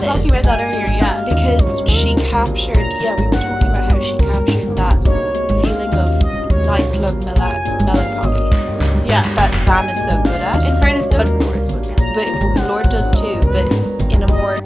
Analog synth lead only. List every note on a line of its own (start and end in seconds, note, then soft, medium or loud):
0.44 1.02 G#5 loud
1.01 1.60 F5 loud
1.59 1.88 C#5 loud
1.88 2.42 A#4 medium
2.75 3.29 A#5 loud
3.33 3.93 F#5 loud
3.92 4.19 C#5 loud
4.20 4.73 A#4 medium
5.06 5.65 C#5 loud
5.63 6.21 F5 loud
6.22 6.48 D#5 loud
6.51 7.04 C#5 medium
7.38 7.91 G#5 loud
7.96 8.25 F5 medium
8.24 9.10 D#5 medium
9.69 10.21 G#5 loud
10.26 10.84 F5 loud
10.83 11.10 C#5 loud
11.11 11.65 A#4 medium
11.98 12.58 A#5 loud
12.56 13.15 F#5 loud
13.14 13.42 D#5 loud
13.43 13.96 B4 medium
14.30 14.60 D#5 loud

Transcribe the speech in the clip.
were talking is- about that earlier. Yes. because she captured yeah we were talking about how she captured that feeling of nightclub mela- melancholy Yes. that Sam is so good at. In fairness, so But- does Lorde, but yeah. but Lorde does too, but in a more